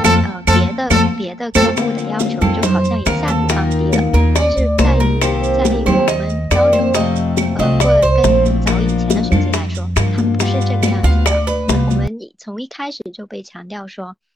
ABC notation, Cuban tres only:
X:1
M:4/4
L:1/8
Q:1/4=139
K:Bb
V:1 name="Cuban tres"
[FAc] z [FAc] z [FAc] z2 [FAc] | z3 A c2 B A | B2 z B d2 c B | c2 z c e2 d c |
e2 z e d c2 z | z8 | z3 f d =B2 z |]